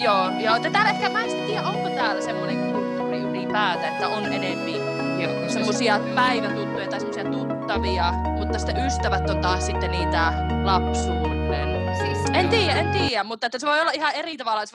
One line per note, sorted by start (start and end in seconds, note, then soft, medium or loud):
0.00 3.70 D#3 medium
0.00 3.70 F#3 medium
0.00 7.70 B3 medium
0.00 3.71 F#4 medium
0.00 5.71 B4 medium
0.00 0.23 F#5 medium
0.00 0.27 G#5 medium
0.13 0.21 D#5 medium
0.24 0.39 D#4 medium
0.24 0.74 F#5 medium
0.37 0.49 F#5 medium
0.49 0.73 F#4 medium
0.49 0.55 B5 medium
0.74 0.80 B4 medium
0.74 0.98 F#5 medium
0.74 1.26 F#5 medium
0.87 0.96 D#5 medium
0.99 1.23 B4 medium
1.12 1.24 F#5 medium
1.24 1.48 D#4 medium
1.24 1.76 D#5 medium
1.24 1.30 B5 loud
1.49 1.73 F#4 medium
1.49 1.55 B4 medium
1.62 1.70 D#5 medium
1.74 1.98 B4 medium
1.74 2.02 F#5 medium
1.87 1.99 F#5 medium
1.99 2.23 D#4 medium
1.99 2.51 C#5 medium
1.99 2.05 B5 medium
2.25 2.30 B4 medium
2.25 2.48 D#5 medium
2.38 2.46 D#5 medium
2.49 2.64 B3 medium
2.49 2.74 D#5 medium
2.62 2.74 F#5 medium
2.74 2.89 B3 medium
2.74 3.01 C#5 medium
2.74 2.80 B5 medium
2.99 3.50 B4 medium
2.99 3.05 B4 medium
2.99 3.24 F#5 medium
3.12 3.21 D#5 medium
3.24 3.39 D#4 medium
3.37 3.49 F#5 medium
3.50 3.73 F#4 medium
3.50 3.55 B5 medium
3.75 7.71 C#3 medium
3.75 7.71 G#3 medium
3.75 7.71 E4 medium
3.75 3.80 B4 medium
3.75 3.99 C#5 medium
3.75 4.26 G#5 loud
3.88 3.96 C#5 medium
3.99 4.23 G#4 medium
4.12 4.24 E5 medium
4.24 4.48 C#4 medium
4.24 4.74 E5 medium
4.24 4.30 G#5 loud
4.49 4.73 E4 medium
4.49 4.55 B4 medium
4.62 4.70 C#5 medium
4.74 4.98 G#4 medium
4.74 5.27 E5 medium
4.87 4.99 E5 medium
4.99 5.23 C#4 medium
4.99 5.05 G#5 medium
5.24 5.48 B4 medium
5.24 5.30 B4 medium
5.24 5.77 D#5 medium
5.37 5.45 C#5 medium
5.50 5.64 B3 medium
5.62 5.74 E5 medium
5.74 5.89 B3 medium
5.74 7.73 A#4 medium
5.74 7.25 C#5 medium
5.74 5.80 G#5 medium
5.99 6.05 B4 medium
5.99 6.24 C#5 medium
6.12 6.20 C#5 medium
6.25 6.39 C#4 medium
6.37 6.49 E5 medium
6.49 6.74 E4 medium
6.49 6.55 G#5 loud
6.75 6.80 B4 medium
6.75 6.99 C#5 medium
6.87 6.96 C#5 medium
7.00 7.24 G#4 medium
7.13 7.17 C#5 medium
7.25 7.49 C#4 medium
7.25 7.37 E5 medium
7.50 7.74 E4 medium
7.50 7.55 E5 medium
7.62 7.70 C#6 medium
7.74 11.72 D#2 medium
7.74 11.71 D#3 medium
7.74 13.09 F#3 medium
7.74 13.09 A#3 medium
7.74 7.89 A#3 medium
7.74 13.09 F#4 medium
7.74 11.71 A#4 medium
7.74 7.80 A#4 medium
7.74 8.27 A#5 medium
7.87 7.95 D#5 medium
7.99 8.23 F#5 medium
8.12 8.24 F#5 medium
8.25 8.39 D#4 medium
8.25 8.74 F#5 medium
8.25 8.30 A#5 loud
8.50 8.74 F#4 medium
8.50 8.55 A#4 medium
8.63 8.71 D#5 medium
8.75 8.99 F#5 medium
8.75 9.26 F#5 medium
8.87 8.99 F#5 medium
9.00 9.24 A#4 medium
9.00 9.05 A#5 medium
9.25 9.49 D#4 medium
9.25 9.30 A#4 medium
9.25 9.76 D#5 medium
9.37 9.45 D#5 medium
9.50 9.74 F#4 medium
9.62 9.74 F#5 medium
9.75 9.99 A#4 medium
9.75 9.80 A#5 medium
9.75 10.27 A#5 loud
9.99 10.23 D#4 medium
9.99 10.05 A#4 medium
10.12 10.20 D#5 medium
10.24 10.48 D#5 medium
10.24 10.74 F#5 medium
10.37 10.49 F#5 medium
10.50 10.64 A#3 medium
10.50 10.55 A#5 loud
10.74 10.89 A#3 medium
10.74 10.80 A#4 medium
10.74 11.26 F#5 medium
10.87 10.95 D#5 medium
10.99 11.23 F#5 medium
11.12 11.24 F#5 medium
11.24 11.39 D#4 medium
11.24 11.76 D#5 medium
11.24 11.30 A#5 loud
11.49 11.73 F#4 medium
11.49 11.55 A#4 medium
11.62 11.70 D#5 medium
11.74 13.09 F#2 medium
11.74 13.09 C#3 medium
11.74 13.09 G#3 medium
11.74 11.99 C#5 medium
11.74 12.26 A#5 loud
11.87 11.99 F#5 medium
12.00 12.24 G#4 medium
12.00 12.05 G#5 loud
12.25 12.49 C#4 medium
12.25 12.30 A#4 medium
12.25 12.74 G#5 medium
12.38 12.46 C#5 medium
12.50 12.74 F#4 medium
12.62 12.74 F#5 medium
12.75 12.99 G#4 medium
12.75 12.80 G#5 medium
12.75 13.09 G#5 loud
13.00 13.09 C#4 loud
13.00 13.05 A#4 medium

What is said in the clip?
joo, joo, että täällä ehkä, mä en sitten tiedä, onko täällä semmoinen kulttuuri ylipäätään, että on enempi Joo, koska se- semmoisia päivätuttuja tai semmoisia tuttavia, mutta Mm. sitten ystävät on taas sitten niitä lapsuuden. Siis, Mm, En tiedä, en tiedä, mutta että se voi olla ihan eri tavalla, se